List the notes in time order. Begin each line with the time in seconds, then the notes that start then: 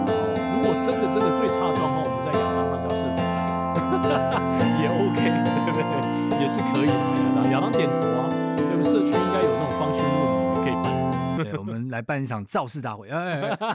0.07 F2 A3
0.36 C4
0.63 A3
0.91 F3 C4
1.20 A4
1.48 C4
1.75 C3, muted steel-string acoustic guitar stroke
2.05 C4
2.33 F2 A3
2.90 A3
3.17 F3 C4
3.47 muted steel-string acoustic guitar stroke
3.75 C4
4.03 C3 A3
4.32 C4
4.59 A#2 F3 A#3 D4 F4
4.89 D4
5.17 A#3
5.45 F3 D4
5.74 F4
6.03 D4
6.31 A#3, muted steel-string acoustic guitar stroke
6.58 C4
6.75 D4
6.87 C3 E3 C4 D4 G4
7.16 D4
7.44 C4
7.73 E3, muted steel-string acoustic guitar stroke
8.02 A4
8.31 D4
8.57 D3
8.85 E3
9.12 F2 A3 C4 A4
9.42 A3
9.71 C5
9.98 F3 C4
10.55 A4
10.84 C3
11.12 C4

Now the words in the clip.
哦，如果真的真的最差状况，我们在亚当他们家社区办，也 OK，对不对？也是可以的嘛，亚当，亚当点头啊，对不？社区应该有这种 function room 里面可以办的。对，我们来办一场造势大会，哎，